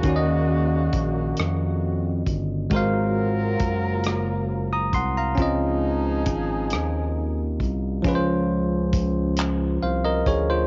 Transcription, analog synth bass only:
\new Staff \with { instrumentName = "Analog synth bass" } { \clef bass \time 6/8 \key des \major \tempo 4. = 45 ees,4 bes,,8 f,4 g,,8 | aes,,4 ges,,4. c,8 | des,4 aes,,8 ees,4 c,8 | des,2 c,8 d,8 | }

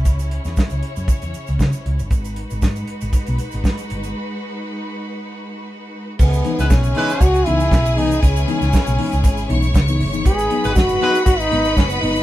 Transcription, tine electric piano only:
\new Staff \with { instrumentName = "Tine electric piano" } { \time 4/4 \key cis \minor \tempo 4 = 118 r1 | r1 | r1 | cis16 r16 <e b dis'>16 <b dis'>16 <b dis'>16 cis16 <e b dis'>16 r8. <e b dis'>16 r8. <e b dis'>16 r16 |
cis16 r16 <e b dis'>16 <b dis'>16 <b dis'>16 cis16 <e b dis'>16 r8. <e b dis'>16 r8 <e b dis'>16 cis16 <e b dis'>16 | <gis, dis>16 r16 <fis b dis'>16 <b dis'>16 <b dis'>16 <gis, dis>16 <fis b dis'>16 r8. <fis b dis'>16 r8. <fis b dis'>16 r16 | }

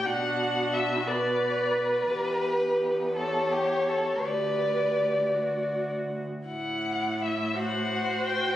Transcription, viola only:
\new Staff \with { instrumentName = "Viola" } { \time 6/8 \key e \minor \tempo 4. = 56 fis'4. b'4. | g'4. g'4. | g'4. fis'4 r8 | e'4. fis'4. | }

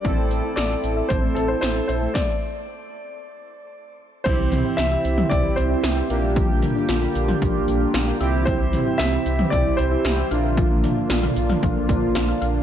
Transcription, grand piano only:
\new Staff \with { instrumentName = "Grand piano" } { \time 4/4 \key c \mixolydian \tempo 4 = 114 d''4 d''4 c''8 a'16 c''16 c''8 c''8 | d''2.~ d''8 r8 | c''4 e''4 d''8 c''4 r8 | r1 |
c''4 e''4 d''8 c''4 r8 | r1 | }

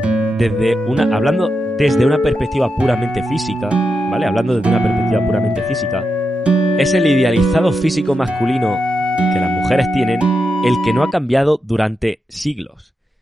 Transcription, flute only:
\new Staff \with { instrumentName = "Flute" } { \time 3/4 \key b \dorian \tempo 4 = 66 cis''8 b'8 cis''4 a'8 a''8 | fis''8 a''8 gis''8 r8 fis''8 e''8 | d''8 cis''8 d''4 b'8 r8 | \key b \minor fis''2 b''4 | }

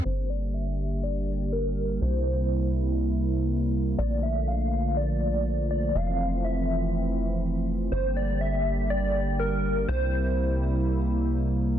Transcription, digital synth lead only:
\new Staff \with { instrumentName = "Digital synth lead" } { \time 4/4 \key g \dorian \tempo 4 = 122 c''8 d''8 e''4 d''4 bes'4 | c''4. r2 r8 | d''8 e''8 f''4 d''4. d''8 | f''4 e''2 r4 |
c''8 d''8 e''4 d''4 bes'4 | c''4. r2 r8 | }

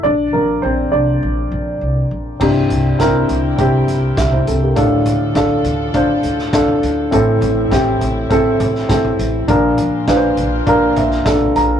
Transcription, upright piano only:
<<
  \new Staff \with { instrumentName = "Upright piano" } { \time 4/4 \key c \mixolydian \tempo 4 = 102 << { <d' d''>8 bes'8 <c' c''>8 <d' d''>4 r4. | r2. <g' e''>16 <e' c''>16 <c' a'>16 <bes g'>16~ | <bes g'>16 r2. r8. | r1 |
r2 r8 e''8 f''8 bes''8 | } \\ { r1 | <c' ees' e' g'>4 <c' e' bes'>4 <c' e' g'>4 r4 | <d' f' a'>4 <d' f' a'>4 <d' f' c''>4 <d' f' a'>4 | <c' e' a'>4 <c' e' g'>4 <c' e' a'>4 <c' e' a'>4 |
<d' f' bes'>4 <d' f' b' c''>4 <d' f' bes'>4 <d' f' a'>4 | } >> }
  \new Staff \with { instrumentName = "Upright piano" } { \clef bass \time 4/4 \key c \mixolydian r8 <f bes d'>4. r2 | g,4. r2 r8 | a,4. r2 r8 | <a, e>4. r2 r8 |
<bes, f>4. r2 r8 | }
>>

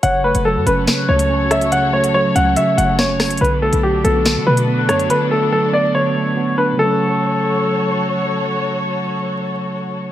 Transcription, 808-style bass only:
\new Staff \with { instrumentName = "808-style bass" } { \clef bass \time 4/4 \key fis \minor \tempo 4 = 142 fis,,8. fis,,8 fis,16 fis,,8 r8 cis,4.~ | cis,4. cis,8 r8 fis,,4. | b,,8. b,,8. b,,8. d16 b,4 fis,8 | r1 |
r1 | r1 | }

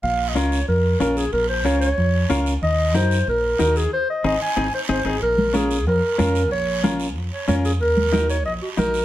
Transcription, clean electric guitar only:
\new Staff \with { instrumentName = "Clean electric guitar" } { \time 4/4 \key bes \minor \tempo 4 = 185 r4 <des' f' bes'>8 r4. <des' f' bes'>8 r8 | r4 <des' f' bes'>8 r4. <des' f' bes'>8 r8 | r4 <ees' ges' bes'>8 r4. <ees' ges' bes'>8 r8 | r4 <c' ees' aes'>8 r8 <c' ees' aes'>8 r8 <c' ees' aes'>8 <c' ees' aes'>8 |
r4 <des' f' bes'>8 r4. <des' f' bes'>8 r8 | r4 <des' f' bes'>8 r4. <des' f' bes'>8 r8 | r4 <ees' ges' bes'>8 r4. <ees' ges' bes'>8 r8 | }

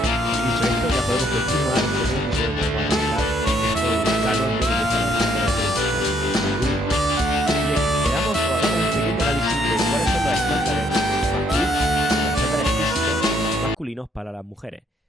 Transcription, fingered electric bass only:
\new Staff \with { instrumentName = "Fingered electric bass" } { \clef bass \time 4/4 \key g \lydian \tempo 4 = 105 bes,,8 bes,,8 bes,,8 g,,8 b,,8 d,8 g,,8 g,,8 | d,8 d,8 d,8 d,8 a,,8 e,8 a,,8 a,,8 | bes,,8 bes,,8 a,,8 g,,8 b,,8 d,8 g,,8 g,,8 | d,8 d,8 d,8 d,8 a,,8 e,8 a,,8 a,,8 |
bes,,8 bes,,8 a,,8 g,,8 b,,8 d,8 g,,8 g,,8 | d,8 d,8 d,8 b,,8 a,,8 e,8 a,,8 a,,8 | }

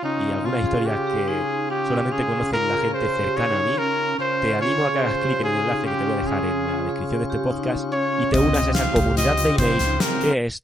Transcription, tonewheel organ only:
\new Staff \with { instrumentName = "Tonewheel organ" } { \time 5/4 \key des \lydian \tempo 4 = 144 <des des' f'>1~ <des des' f'>4~ | <des des' f'>1~ <des des' f'>4 | <des des' f'>1~ <des des' f'>4~ | <des des' f'>1~ <des des' f'>4 |
<des c' f' g'>1~ <des c' f' g'>4 | }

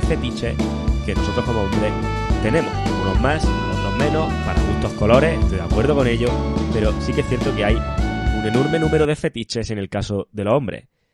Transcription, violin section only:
\new Staff \with { instrumentName = "Violin section" } { \time 4/4 \key d \major \tempo 4 = 106 <d'' d'''>1 | <fis'' fis'''>2 <e'' e'''>2 | <d'' d'''>2~ <d'' d'''>8 <cis'' cis'''>4. | <d' fis' a''>1 | }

